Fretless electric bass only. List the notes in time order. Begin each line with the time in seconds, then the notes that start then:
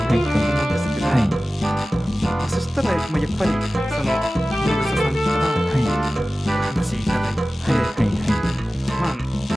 Already playing: A1
0.11 D2
0.72 F2
0.86 D2
1.02 D2
1.31 G1
1.92 B1
2.07 G1
2.23 F1
2.54 E1
3.15 G#1
3.31 E1
3.45 G#1
3.76 A1
4.36 C2
4.52 A1
4.67 A1
4.96 D2
5.56 F2
5.72 D2
5.87 D2
6.17 G1
6.76 B1
6.93 G1
7.07 G1
7.37 E1
7.98 G#1
8.13 E1
8.29 D2
8.44 B1
8.59 A1
8.75 C2
9.19 C2
9.50 E2